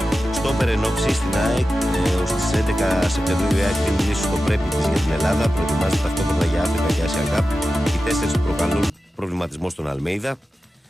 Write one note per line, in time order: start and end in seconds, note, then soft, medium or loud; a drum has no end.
0.00 0.09 A1 medium
0.00 0.94 A2 medium
0.00 0.94 E3 medium
0.00 0.94 A3 loud
0.00 3.47 C#4 medium
0.00 3.47 E4 medium
0.00 0.08 E4 medium
0.00 8.90 A4 medium
0.00 8.90 E5 medium
0.00 closed hi-hat soft
0.12 0.44 A3 loud
0.12 0.17 C#5 medium
0.12 kick loud
0.12 snare loud
0.12 closed hi-hat soft
0.25 0.29 E4 medium
0.36 0.45 G1 medium
0.36 0.48 C#4 loud
0.36 open hi-hat loud
0.36 ride medium
0.49 0.57 A1 medium
0.49 0.60 C#4 medium
0.49 closed hi-hat soft
0.61 0.66 A4 loud
0.61 kick loud
0.61 closed hi-hat soft
0.73 0.82 A1 medium
0.73 0.81 C#4 medium
0.85 0.94 A1 medium
0.85 0.93 C#5 medium
0.85 open hi-hat loud
0.85 ride medium
0.97 1.06 A1 medium
0.97 1.54 A2 medium
0.97 1.54 E3 medium
0.97 1.21 A3 loud
0.97 1.54 A3 loud
0.97 1.02 A5 loud
0.97 closed hi-hat soft
1.09 1.14 C#5 medium
1.09 kick loud
1.09 snare loud
1.09 closed hi-hat soft
1.21 1.26 C#4 loud
1.33 1.42 A1 loud
1.33 1.57 C#4 medium
1.33 1.41 C#5 medium
1.33 open hi-hat loud
1.33 ride medium
1.46 1.54 A1 medium
1.46 1.57 C#4 medium
1.46 closed hi-hat soft
1.57 2.76 A2 medium
1.57 2.76 E3 medium
1.57 2.76 A3 loud
1.57 1.62 A4 loud
1.57 kick loud
1.57 closed hi-hat soft
1.70 1.78 A1 medium
1.70 1.94 C#4 loud
1.70 1.78 C#4 medium
1.70 closed hi-hat soft
1.81 1.91 A1 loud
1.81 1.93 E4 medium
1.81 open hi-hat loud
1.81 ride medium
1.94 2.02 A1 medium
1.94 1.99 A5 loud
1.94 closed hi-hat soft
2.06 2.22 F4 medium
2.06 2.11 C#5 medium
2.06 kick loud
2.06 snare loud
2.06 closed hi-hat soft
2.18 2.23 C#4 loud
2.18 closed hi-hat soft
2.30 2.39 G1 medium
2.30 2.35 C#4 medium
2.30 2.46 F4 medium
2.30 open hi-hat loud
2.30 ride medium
2.42 2.51 A1 medium
2.42 2.53 C#4 medium
2.42 closed hi-hat soft
2.54 2.78 E4 loud
2.54 2.62 A4 medium
2.54 kick loud
2.54 snare medium
2.54 closed hi-hat soft
2.66 2.75 A1 medium
2.66 2.74 C#4 medium
2.66 closed hi-hat soft
2.78 2.87 A1 loud
2.78 3.48 A2 medium
2.78 3.48 E3 medium
2.78 3.48 A3 loud
2.78 2.90 E4 medium
2.78 open hi-hat loud
2.78 ride medium
2.91 2.99 A1 medium
2.91 3.06 D4 medium
2.91 2.99 A5 medium
2.91 closed hi-hat soft
3.02 3.08 C#5 medium
3.02 kick loud
3.02 snare loud
3.02 closed hi-hat soft
3.15 3.39 C#4 medium
3.15 3.20 C#4 loud
3.15 closed hi-hat soft
3.27 3.36 E2 medium
3.27 3.32 C#4 medium
3.27 open hi-hat loud
3.27 ride medium
3.39 3.48 A1 medium
3.39 3.50 E5 medium
3.39 closed hi-hat soft
3.51 4.81 D3 medium
3.51 3.67 A3 loud
3.51 4.81 A3 medium
3.51 4.81 D4 medium
3.51 8.90 D4 medium
3.51 3.62 D4 medium
3.51 8.90 F4 medium
3.51 kick loud
3.51 closed hi-hat soft
3.51 crash medium
3.63 3.72 D2 medium
3.63 3.71 D4 medium
3.63 closed hi-hat soft
3.75 3.84 D2 medium
3.75 3.83 A4 medium
3.75 open hi-hat loud
3.75 ride medium
3.87 3.96 D2 medium
3.87 3.95 E4 medium
3.87 closed hi-hat soft
3.99 4.31 G3 loud
3.99 4.04 A4 medium
3.99 kick loud
3.99 snare loud
3.99 closed hi-hat soft
4.12 4.16 E4 medium
4.23 4.33 A1 medium
4.23 4.35 D4 loud
4.23 open hi-hat loud
4.23 ride medium
4.36 4.44 D2 medium
4.36 4.47 D4 medium
4.36 closed hi-hat soft
4.48 4.53 F4 loud
4.48 kick loud
4.48 closed hi-hat soft
4.60 4.69 D2 medium
4.60 4.68 D4 medium
4.72 4.81 D2 medium
4.72 4.80 A4 medium
4.72 open hi-hat loud
4.72 ride medium
4.84 4.93 D2 medium
4.84 5.42 D3 medium
4.84 5.08 G3 loud
4.84 5.42 A3 medium
4.84 5.42 D4 loud
4.84 4.89 E5 loud
4.84 closed hi-hat soft
4.96 5.01 A4 medium
4.96 kick loud
4.96 snare loud
4.96 closed hi-hat soft
5.08 5.13 D4 loud
5.20 5.29 D2 loud
5.20 5.44 A3 medium
5.20 5.29 A4 medium
5.20 open hi-hat loud
5.20 ride medium
5.33 5.41 D2 medium
5.33 5.44 D4 medium
5.33 closed hi-hat soft
5.44 7.11 D3 medium
5.44 7.11 A3 medium
5.44 7.11 D4 loud
5.44 5.49 F4 loud
5.44 kick loud
5.44 closed hi-hat soft
5.57 5.65 D2 medium
5.57 5.81 A3 loud
5.57 5.65 D4 medium
5.57 closed hi-hat soft
5.69 5.78 D2 loud
5.69 5.80 E4 medium
5.69 open hi-hat loud
5.69 ride medium
5.81 5.90 D2 medium
5.81 5.86 E5 loud
5.81 closed hi-hat soft
5.93 6.09 D4 medium
5.93 5.98 A4 medium
5.93 kick loud
5.93 snare loud
5.93 closed hi-hat soft
6.05 6.10 D4 loud
6.17 6.26 A1 loud
6.17 6.33 D4 medium
6.17 6.22 D4 medium
6.17 open hi-hat loud
6.17 ride medium
6.29 6.38 D2 medium
6.29 6.41 D4 medium
6.29 closed hi-hat soft
6.41 6.65 D4 loud
6.41 6.50 F4 medium
6.41 kick loud
6.41 snare medium
6.41 closed hi-hat soft
6.54 6.62 D2 medium
6.54 6.62 D4 medium
6.65 6.74 D2 medium
6.65 6.77 E4 medium
6.65 open hi-hat loud
6.65 ride medium
6.78 6.86 D2 medium
6.78 6.94 D4 medium
6.78 6.86 E5 medium
6.78 closed hi-hat soft
6.90 6.95 A4 medium
6.90 kick loud
6.90 snare loud
6.90 closed hi-hat soft
7.02 7.26 A3 loud
7.02 7.07 D4 loud
7.14 7.23 D2 loud
7.14 7.35 D3 medium
7.14 7.35 A3 medium
7.14 7.19 D4 medium
7.14 7.35 D4 medium
7.14 open hi-hat loud
7.14 ride medium
7.26 7.35 D2 medium
7.26 7.37 D5 medium
7.26 closed hi-hat soft
7.38 8.68 D3 medium
7.38 8.68 A3 medium
7.38 8.68 D4 loud
7.38 7.49 D4 medium
7.38 7.54 E4 loud
7.38 kick loud
7.38 closed hi-hat soft
7.50 7.59 D2 medium
7.50 7.58 D4 medium
7.50 closed hi-hat soft
7.62 7.71 D2 loud
7.62 7.71 A4 medium
7.62 open hi-hat loud
7.62 ride medium
7.75 7.83 D2 medium
7.75 7.83 E4 medium
7.75 closed hi-hat soft
7.86 8.19 D4 medium
7.86 7.91 A4 medium
7.86 kick loud
7.86 snare loud
7.86 closed hi-hat soft
7.99 8.04 E4 medium
8.11 8.20 A1 medium
8.11 8.22 D4 loud
8.11 open hi-hat loud
8.11 ride medium
8.23 8.32 D2 medium
8.23 8.34 D4 medium
8.23 closed hi-hat soft
8.35 8.40 F4 loud
8.35 kick loud
8.35 closed hi-hat soft
8.47 8.56 D2 medium
8.47 8.55 D4 medium
8.59 8.68 D2 medium
8.59 8.67 A4 medium
8.59 open hi-hat loud
8.59 ride medium
8.71 8.80 D2 medium
8.71 8.90 D3 medium
8.71 8.90 A3 medium
8.71 8.90 D4 loud
8.71 8.90 D4 medium
8.71 8.76 E5 loud
8.71 closed hi-hat soft
8.83 8.88 A4 medium
8.83 kick loud
8.83 snare loud
8.83 closed hi-hat soft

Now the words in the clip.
Στο Περενόψη στην ΑΕΚ, ε, ως τις 11 Σεπτεμβρίου η ΑΕΚ δίνει λύση στο πρέπει της για την Ελλάδα. Προετοιμάζεται ταυτόχρονα για Αφρικα και Asian Cup. Οι τέσσερις που προκαλούν προβληματισμό στον Αλμέιδα.